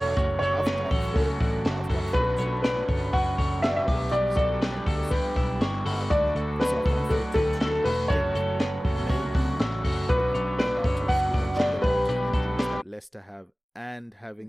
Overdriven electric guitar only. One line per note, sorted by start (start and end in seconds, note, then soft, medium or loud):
0.00 0.17 A3 soft
0.00 0.18 D4 medium
0.00 0.17 F#4 medium
0.17 0.42 F#2 medium
0.17 0.42 C#3 medium
0.17 0.42 F#3 medium
0.17 0.42 A3 medium
0.17 0.41 C#4 medium
0.17 0.41 F#4 medium
0.42 0.66 F#3 soft
0.42 0.66 A3 soft
0.42 0.67 C#4 medium
0.42 0.66 F#4 medium
0.66 0.91 F#2 medium
0.66 0.91 C#3 medium
0.66 0.91 F#3 medium
0.66 0.92 A3 medium
0.66 0.91 C#4 medium
0.66 0.90 F#4 loud
0.91 1.15 F#3 soft
0.91 1.16 A3 medium
0.91 1.16 C#4 medium
0.91 1.16 F#4 medium
1.16 1.66 F#3 medium
1.16 1.65 A3 medium
1.16 1.67 C#4 medium
1.16 1.67 F#4 medium
1.66 1.90 F#2 medium
1.66 1.90 C#3 loud
1.66 1.90 F#3 medium
1.66 1.90 A3 medium
1.66 1.90 C#4 loud
1.66 1.88 F#4 loud
1.90 2.14 F#3 medium
1.90 2.15 A3 medium
1.90 2.15 C#4 medium
1.90 2.14 F#4 medium
2.15 2.40 B2 medium
2.15 2.40 F#3 medium
2.15 2.40 C#4 medium
2.15 2.40 D4 loud
2.15 2.38 F#4 loud
2.39 2.64 C#4 soft
2.39 2.64 D4 medium
2.39 2.64 F#4 medium
2.65 2.89 B2 medium
2.65 2.89 F#3 medium
2.65 2.89 C#4 medium
2.65 2.89 D4 medium
2.65 2.88 F#4 medium
2.89 3.14 C#4 soft
2.89 3.14 D4 medium
2.89 3.14 F#4 medium
3.14 3.63 F#3 medium
3.14 3.63 C#4 medium
3.14 3.65 D4 medium
3.14 3.64 F#4 medium
3.63 3.88 B2 medium
3.63 3.88 F#3 loud
3.63 3.89 C#4 loud
3.63 3.88 D4 loud
3.63 3.87 F#4 medium
3.88 4.13 B3 medium
3.88 4.13 D4 medium
3.88 4.13 G4 medium
4.13 4.38 B2 medium
4.13 4.38 G3 medium
4.13 4.38 B3 medium
4.13 4.37 D4 medium
4.13 4.36 G4 loud
4.37 4.62 B3 soft
4.37 4.62 D4 soft
4.37 4.62 G4 medium
4.62 4.87 B2 medium
4.62 4.87 G3 medium
4.62 4.87 B3 medium
4.62 4.87 D4 medium
4.62 4.86 G4 medium
4.87 5.11 B3 medium
4.87 5.12 D4 medium
4.87 5.12 G4 medium
5.11 5.61 G3 medium
5.11 5.61 B3 soft
5.11 5.62 D4 medium
5.11 5.62 G4 medium
5.61 5.86 B2 medium
5.61 5.86 G3 medium
5.61 5.86 B3 medium
5.61 5.85 D4 loud
5.61 5.84 G4 medium
5.85 6.11 B3 medium
5.85 6.10 D4 medium
5.85 6.11 G4 medium
6.10 6.36 D3 medium
6.10 6.36 F#3 medium
6.10 6.36 A3 medium
6.10 6.35 D4 loud
6.10 6.34 F#4 medium
6.35 6.60 A3 soft
6.35 6.60 D4 soft
6.35 6.60 F#4 medium
6.60 6.85 D3 medium
6.60 6.86 F#3 medium
6.60 6.86 A3 medium
6.60 6.85 D4 medium
6.60 6.84 F#4 medium
6.85 7.09 A3 medium
6.85 7.10 D4 medium
6.85 7.10 F#4 medium
7.09 7.60 F#3 medium
7.09 7.61 A3 medium
7.09 7.60 D4 medium
7.09 7.61 F#4 medium
7.60 7.85 D3 medium
7.60 7.85 F#3 medium
7.60 7.85 A3 medium
7.60 7.85 D4 medium
7.60 7.84 F#4 medium
7.85 8.10 A3 medium
7.85 8.11 D4 medium
7.85 8.10 F#4 medium
8.10 8.35 F#2 medium
8.10 8.35 C#3 medium
8.10 8.35 F#3 loud
8.10 8.36 A3 medium
8.10 8.35 C#4 medium
8.10 8.34 F#4 loud
8.35 8.60 F#3 soft
8.35 8.60 A3 soft
8.35 8.60 C#4 soft
8.35 8.60 F#4 soft
8.60 8.85 F#2 medium
8.60 8.85 C#3 medium
8.60 8.85 F#3 medium
8.60 8.85 A3 medium
8.60 8.85 C#4 medium
8.60 8.84 F#4 medium
8.85 9.08 F#3 medium
8.85 9.09 A3 medium
8.85 9.10 C#4 medium
8.85 9.10 F#4 medium
9.10 9.60 F#3 medium
9.10 9.60 A3 medium
9.10 9.61 C#4 medium
9.10 9.61 F#4 medium
9.60 9.85 F#2 loud
9.60 9.85 C#3 loud
9.60 9.85 F#3 loud
9.60 9.85 A3 loud
9.60 9.84 C#4 loud
9.60 9.83 F#4 loud
9.85 10.09 F#3 medium
9.85 10.10 A3 medium
9.85 10.09 C#4 medium
9.85 10.09 F#4 medium
10.10 10.34 B2 medium
10.10 10.35 F#3 medium
10.10 10.35 C#4 medium
10.10 10.34 D4 medium
10.10 10.33 F#4 medium
10.34 10.59 C#4 soft
10.34 10.60 D4 soft
10.34 10.59 F#4 medium
10.60 10.84 B2 medium
10.60 10.85 F#3 medium
10.60 10.85 C#4 loud
10.60 10.85 D4 medium
10.60 10.83 F#4 medium
10.84 11.09 C#4 soft
10.84 11.10 D4 medium
10.84 11.09 F#4 medium
11.10 11.59 F#3 medium
11.10 11.59 C#4 medium
11.10 11.60 D4 medium
11.10 11.60 F#4 medium
11.59 11.84 B2 medium
11.59 11.84 F#3 medium
11.59 11.85 C#4 medium
11.59 11.85 D4 medium
11.59 11.84 F#4 loud
11.84 12.09 B3 medium
11.84 12.09 D4 medium
11.84 12.09 G4 medium
12.09 12.34 B2 medium
12.09 12.34 G3 medium
12.09 12.35 B3 medium
12.09 12.34 D4 medium
12.09 12.33 G4 medium
12.34 12.58 B3 soft
12.34 12.59 D4 soft
12.34 12.59 G4 soft
12.59 12.83 B2 medium
12.59 12.83 G3 loud
12.59 12.83 B3 loud
12.59 12.83 D4 loud
12.59 12.83 G4 loud